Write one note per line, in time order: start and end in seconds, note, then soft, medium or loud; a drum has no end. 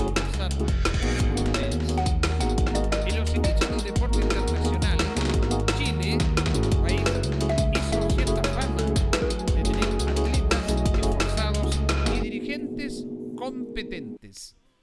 0.00 0.32 F#1 loud
0.00 0.08 G#4 loud
0.08 closed hi-hat soft
0.16 snare loud
0.16 closed hi-hat medium
0.25 closed hi-hat soft
0.34 0.70 C#2 medium
0.34 snare soft
0.34 closed hi-hat medium
0.51 closed hi-hat loud
0.51 closed hi-hat medium
0.51 reverse cymbal medium
0.58 0.64 A3 medium
0.58 0.64 C#4 medium
0.58 0.65 E4 medium
0.58 0.65 F#4 medium
0.58 0.65 G#4 medium
0.58 closed hi-hat soft
0.68 1.04 E1 medium
0.68 kick loud
0.68 closed hi-hat medium
0.85 snare loud
0.85 closed hi-hat medium
0.94 kick medium
0.94 closed hi-hat medium
1.01 1.18 B1 loud
1.01 1.34 A#3 loud
1.01 1.35 B3 medium
1.01 1.35 D#4 medium
1.01 1.35 F#4 medium
1.01 1.36 G#4 loud
1.01 closed hi-hat medium
1.11 closed hi-hat medium
1.20 1.70 G#1 loud
1.20 6.68 G#3 medium
1.20 6.68 F#4 medium
1.20 6.68 A#4 medium
1.20 kick loud
1.20 closed hi-hat medium
1.35 1.86 A#3 medium
1.35 1.86 B3 medium
1.35 1.87 D#4 medium
1.35 1.88 F#4 medium
1.35 closed hi-hat medium
1.35 tambourine medium
1.40 1.88 G#4 medium
1.46 snare medium
1.46 closed hi-hat soft
1.54 1.60 C#5 medium
1.54 snare loud
1.54 closed hi-hat medium
1.63 1.69 C#5 medium
1.63 tambourine soft
1.71 2.42 D#2 medium
1.71 closed hi-hat medium
1.71 tambourine medium
1.80 snare soft
1.88 1.97 A#3 medium
1.88 1.97 B3 medium
1.88 1.97 D#4 medium
1.88 1.98 F#4 medium
1.88 1.98 G#4 medium
1.88 closed hi-hat medium
1.88 closed hi-hat loud
1.98 2.39 F#5 medium
1.98 snare soft
1.98 closed hi-hat soft
2.06 kick loud
2.06 closed hi-hat medium
2.06 tambourine medium
2.23 snare loud
2.23 closed hi-hat loud
2.23 open hi-hat medium
2.32 snare soft
2.39 2.56 G#1 medium
2.39 2.72 A#3 medium
2.39 2.73 B3 medium
2.39 2.73 D#4 medium
2.39 2.73 F#4 medium
2.39 2.74 G#4 medium
2.39 2.61 F#5 medium
2.39 snare soft
2.39 closed hi-hat medium
2.39 tambourine medium
2.49 tambourine soft
2.58 3.08 G#1 loud
2.58 kick loud
2.58 closed hi-hat medium
2.67 snare medium
2.67 snare soft
2.74 2.83 A#3 medium
2.74 2.83 B3 medium
2.74 2.83 D#4 medium
2.74 2.84 F#4 medium
2.74 2.84 G#4 loud
2.74 2.90 D#5 medium
2.74 closed hi-hat medium
2.74 tambourine medium
2.84 closed hi-hat soft
2.92 3.13 D#5 medium
2.92 snare loud
2.92 closed hi-hat medium
3.01 tambourine soft
3.09 3.43 D#2 medium
3.09 snare soft
3.09 closed hi-hat medium
3.09 tambourine medium
3.27 closed hi-hat medium
3.34 3.40 A#3 medium
3.34 3.40 B3 medium
3.34 3.41 D#4 medium
3.34 3.41 F#4 medium
3.34 3.41 G#4 medium
3.34 closed hi-hat soft
3.44 3.60 G#1 medium
3.44 3.79 D#5 medium
3.44 kick loud
3.44 snare soft
3.44 closed hi-hat medium
3.44 tambourine medium
3.61 snare loud
3.61 closed hi-hat medium
3.69 3.78 A#3 medium
3.69 3.78 B3 medium
3.69 3.78 D#4 medium
3.69 3.78 F#4 medium
3.69 3.79 G#4 loud
3.69 kick medium
3.69 snare soft
3.79 closed hi-hat medium
3.79 tambourine medium
3.88 tambourine soft
3.96 4.46 G#1 loud
3.96 kick loud
3.96 closed hi-hat medium
4.11 4.62 A#3 medium
4.11 4.62 B3 medium
4.11 4.63 D#4 medium
4.11 4.63 F#4 medium
4.11 closed hi-hat medium
4.11 tambourine medium
4.16 4.64 G#4 medium
4.22 snare medium
4.22 closed hi-hat soft
4.30 snare loud
4.30 closed hi-hat medium
4.39 tambourine soft
4.48 5.07 D#2 medium
4.48 closed hi-hat medium
4.48 tambourine medium
4.56 snare medium
4.64 4.73 A#3 medium
4.64 4.73 B3 medium
4.64 4.73 D#4 medium
4.64 4.73 F#4 medium
4.64 4.74 G#4 medium
4.64 closed hi-hat medium
4.74 closed hi-hat soft
4.82 kick loud
4.82 closed hi-hat medium
4.82 tambourine medium
4.99 snare loud
4.99 closed hi-hat medium
4.99 open hi-hat medium
5.08 snare soft
5.15 5.32 C#2 medium
5.15 5.48 A#3 medium
5.15 5.49 B3 medium
5.15 5.49 D#4 medium
5.15 5.49 F#4 medium
5.15 5.50 G#4 medium
5.15 snare medium
5.15 closed hi-hat medium
5.15 tambourine medium
5.21 snare medium
5.21 closed hi-hat medium
5.25 snare medium
5.25 closed hi-hat medium
5.25 tambourine soft
5.30 snare medium
5.30 closed hi-hat medium
5.34 5.84 G#1 loud
5.34 kick loud
5.34 closed hi-hat medium
5.42 snare soft
5.42 snare medium
5.49 5.59 A#3 medium
5.49 5.59 B3 medium
5.49 5.59 D#4 medium
5.49 5.60 F#4 medium
5.49 5.60 G#4 loud
5.49 closed hi-hat medium
5.49 tambourine medium
5.60 closed hi-hat soft
5.68 snare loud
5.68 closed hi-hat medium
5.77 tambourine soft
5.85 6.56 D#2 medium
5.85 snare soft
5.85 closed hi-hat medium
5.85 tambourine medium
6.03 closed hi-hat medium
6.10 6.16 A#3 medium
6.10 6.16 B3 medium
6.10 6.17 D#4 medium
6.10 6.17 F#4 medium
6.10 6.17 G#4 medium
6.10 closed hi-hat soft
6.20 kick loud
6.20 snare loud
6.20 closed hi-hat medium
6.20 tambourine medium
6.37 snare soft
6.37 snare loud
6.37 closed hi-hat medium
6.46 kick medium
6.46 snare loud
6.46 closed hi-hat medium
6.53 6.70 G#1 loud
6.53 6.85 A3 medium
6.53 6.87 C#4 medium
6.53 6.87 E4 medium
6.53 6.87 F#4 medium
6.53 6.88 G#4 loud
6.53 closed hi-hat medium
6.53 tambourine medium
6.63 snare soft
6.63 closed hi-hat medium
6.63 tambourine soft
6.72 7.22 F#1 loud
6.72 12.20 F#3 medium
6.72 12.20 A3 medium
6.72 9.45 E4 medium
6.72 12.20 G#4 medium
6.72 kick loud
6.72 closed hi-hat medium
6.87 7.37 A3 medium
6.87 7.38 C#4 medium
6.87 7.39 E4 medium
6.87 7.39 F#4 medium
6.87 closed hi-hat medium
6.87 tambourine medium
6.91 7.40 G#4 medium
6.98 snare medium
6.98 closed hi-hat soft
7.06 7.12 B4 medium
7.06 snare loud
7.06 closed hi-hat medium
7.15 7.20 B4 medium
7.15 tambourine soft
7.23 7.94 C#2 medium
7.23 closed hi-hat medium
7.23 tambourine medium
7.32 snare medium
7.39 7.48 A3 medium
7.39 7.49 C#4 medium
7.39 7.49 E4 medium
7.39 7.49 F#4 medium
7.39 7.50 G#4 medium
7.39 closed hi-hat medium
7.49 7.91 E5 medium
7.49 snare soft
7.49 closed hi-hat soft
7.58 kick loud
7.58 closed hi-hat medium
7.58 tambourine medium
7.75 snare loud
7.75 closed hi-hat medium
7.75 open hi-hat medium
7.84 snare soft
7.91 8.08 F#1 medium
7.91 8.24 A3 medium
7.91 8.25 C#4 medium
7.91 8.25 E4 medium
7.91 8.25 F#4 medium
7.91 8.26 G#4 medium
7.91 8.13 E5 medium
7.91 snare soft
7.91 closed hi-hat medium
7.91 tambourine medium
8.01 tambourine soft
8.10 8.60 F#1 loud
8.10 kick loud
8.10 closed hi-hat medium
8.18 snare medium
8.18 snare soft
8.26 8.35 A3 medium
8.26 8.35 C#4 medium
8.26 8.35 E4 medium
8.26 8.36 F#4 medium
8.26 8.36 G#4 loud
8.26 closed hi-hat medium
8.26 tambourine medium
8.36 closed hi-hat soft
8.44 8.70 C#5 medium
8.44 snare loud
8.44 closed hi-hat medium
8.53 tambourine soft
8.61 8.95 C#2 medium
8.61 snare medium
8.61 closed hi-hat medium
8.61 tambourine medium
8.79 8.99 A4 loud
8.79 closed hi-hat medium
8.86 8.92 A3 medium
8.86 8.92 C#4 medium
8.86 8.92 E4 medium
8.86 8.93 F#4 medium
8.86 8.93 G#4 medium
8.86 closed hi-hat soft
8.96 9.11 F#1 medium
8.96 kick loud
8.96 snare soft
8.96 closed hi-hat medium
8.96 tambourine medium
9.13 9.20 B4 medium
9.13 snare loud
9.13 closed hi-hat medium
9.21 9.29 A3 loud
9.21 9.30 C#4 medium
9.21 9.30 E4 medium
9.21 9.30 F#4 medium
9.21 9.31 G#4 loud
9.21 9.56 B4 medium
9.21 kick medium
9.21 snare soft
9.30 closed hi-hat medium
9.30 tambourine medium
9.39 tambourine soft
9.48 9.98 F#1 loud
9.48 12.21 D#5 medium
9.48 kick loud
9.48 closed hi-hat medium
9.62 10.13 A3 medium
9.62 10.14 C#4 medium
9.62 10.15 E4 medium
9.62 10.15 F#4 medium
9.62 closed hi-hat medium
9.62 tambourine medium
9.67 10.16 G#4 medium
9.74 snare medium
9.74 closed hi-hat soft
9.82 snare loud
9.82 closed hi-hat medium
9.91 tambourine soft
9.99 10.58 C#2 medium
9.99 closed hi-hat medium
9.99 tambourine medium
10.08 snare medium
10.15 10.24 A3 medium
10.15 10.25 C#4 medium
10.15 10.25 E4 medium
10.15 10.25 F#4 medium
10.15 10.25 G#4 medium
10.15 closed hi-hat medium
10.15 closed hi-hat loud
10.25 snare soft
10.25 closed hi-hat soft
10.34 kick loud
10.34 closed hi-hat medium
10.34 tambourine medium
10.51 snare loud
10.51 closed hi-hat loud
10.51 open hi-hat medium
10.60 snare soft
10.67 10.84 B1 medium
10.67 11.00 A3 medium
10.67 11.00 C#4 medium
10.67 11.01 E4 medium
10.67 11.01 F#4 medium
10.67 11.01 G#4 medium
10.67 snare soft
10.67 closed hi-hat medium
10.67 tambourine medium
10.77 tambourine soft
10.86 11.36 F#1 loud
10.86 kick loud
10.86 closed hi-hat medium
10.94 snare soft
11.01 11.10 A3 medium
11.01 11.11 C#4 medium
11.01 11.11 E4 medium
11.01 11.11 F#4 medium
11.01 11.12 G#4 loud
11.01 closed hi-hat medium
11.01 tambourine medium
11.12 closed hi-hat soft
11.20 snare loud
11.20 closed hi-hat medium
11.29 closed hi-hat soft
11.29 tambourine soft
11.37 12.08 C#2 medium
11.37 snare soft
11.37 closed hi-hat medium
11.37 tambourine medium
11.54 closed hi-hat medium
11.54 closed hi-hat loud
11.62 11.68 A3 medium
11.62 11.68 C#4 medium
11.62 11.68 E4 medium
11.62 11.69 F#4 medium
11.62 11.69 G#4 loud
11.62 closed hi-hat soft
11.72 snare soft
11.72 closed hi-hat medium
11.72 tambourine medium
11.89 snare loud
11.89 closed hi-hat medium
11.89 closed hi-hat loud
11.98 snare soft
12.05 12.22 F#1 loud
12.05 12.20 A#3 loud
12.05 12.21 B3 medium
12.05 12.22 D#4 medium
12.05 12.24 F#4 medium
12.05 12.25 G#4 loud
12.05 snare loud
12.05 closed hi-hat medium
12.05 tambourine medium
12.15 snare soft
12.15 tambourine soft
12.21 14.17 G#3 medium
12.21 14.17 A#3 medium
12.21 14.17 B3 medium
12.21 14.17 D#4 medium
12.21 14.17 F#4 medium
12.21 14.17 A#4 medium
12.21 closed hi-hat medium
12.21 crash medium
12.21 downlifter medium
12.41 closed hi-hat medium
12.58 closed hi-hat medium
12.75 closed hi-hat medium
12.75 tambourine medium
12.92 closed hi-hat medium
13.10 closed hi-hat medium
13.10 tambourine medium
13.27 closed hi-hat medium
13.44 closed hi-hat medium
13.44 tambourine medium
13.61 closed hi-hat medium
13.79 closed hi-hat medium
13.79 tambourine medium
13.96 closed hi-hat medium
14.13 closed hi-hat medium
14.13 tambourine medium